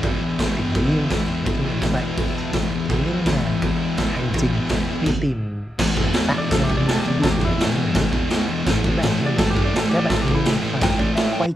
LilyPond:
<<
  \new Staff \with { instrumentName = "Transistor combo organ" } { \time 4/4 \key e \minor \tempo 4 = 167 << { r1 | r2 r8 a''8 g''8 e''8 | r1 | r1 |
r1 | r1 | r1 | r1 | } \\ { <b' e'' g''>1~ | <b' e'' g''>1 | <b' e'' g''>1~ | <b' e'' g''>2 r2 |
r1 | r1 | r1 | r1 | } >> }
  \new Staff \with { instrumentName = "Electric slide guitar" } { \time 4/4 \key e \minor r1 | r1 | r1 | r1 |
r4 \tuplet 3/2 { r4 d''8 a'8 g'8 d''8 a'8 g'8 d''8 } | \tuplet 3/2 { a'8 g'8 e'8 } r2. | r4 \tuplet 3/2 { r4 d''8 a'8 g'8 d''8 a'8 g'8 d''8 } | \tuplet 3/2 { a'8 g'8 e'8 } r4 g''8 d''8 e''8 g''8 | }
  \new Staff \with { instrumentName = "Distorted electric guitar" } { \clef bass \time 4/4 \key e \minor <e, b, e>8 <b, e>8 <e, b, e>8 <b, e>4. <e, b, e>8 <b, e>8 | <e, b, e>8 <b, e>8 <e, b, e>8 <b, e>4. <e, b, e>8 <b, e>8 | <e, b, e>8 <b, e>8 <e, b, e>8 <b, e>4. <e, b, e>8 <b, e>8 | <e, b, e>8 <b, e>8 <e, b, e>8 <b, e>8 r2 |
<e, b, e>8 <e, b, e>8 <e, b, e>8 <e, b, e>8 <e, b, e>8 <e, b, e>8 <e, b, e>8 <e, b, e>8 | <e, b, e>8 <e, b, e>8 <e, b, e>8 <e, b, e>8 <e, b, e>8 <e, b, e>8 <e, b, e>8 <e, b, e>8 | <a, e a>8 <a, e a>8 <a, e a>8 <a, e a>8 <a, e a>8 <a, e a>8 <a, e a>8 <a, e a>8 | <a, e a>8 <a, e a>8 <a, e a>8 <a, e a>8 <a, e a>8 <a, e a>8 <a, e a>8 <a, e a>8 | }
  \new DrumStaff \with { instrumentName = "Drums" } \drummode { \time 4/4 <cymc bd>4 <cymc bd sn>4 <cymc bd>4 <cymc bd sn>4 | <cymc bd>4 <cymc bd sn>4 <cymc bd>4 <cymc bd sn>4 | <cymc bd>4 <cymc bd sn>4 <cymc bd>4 <cymc bd sn>4 | <cymc bd>4 <cymc bd sn>4 <cymc bd>4 r4 |
<cymc bd sn>8 bd8 <cymc sn>4 <cymc bd sn>8 bd8 <cymc sn>4 | <cymc bd sn>8 bd8 <cymc sn>4 <cymc bd sn>8 bd8 <cymc sn>4 | <cymc bd sn>8 bd8 <cymc sn>4 <cymc bd sn>8 bd8 <cymc sn>4 | <cymc bd sn>8 bd8 <cymc sn>4 <cymc bd sn>8 bd8 <cymc sn>4 | }
>>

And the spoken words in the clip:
à, tìm người yêu. Nói chung là như vậy. Thế nhưng mà hành trình đi tìm và tạo ra mean to be của bản thân mình ý, đối với bản thân mình thì các bạn nên phải quay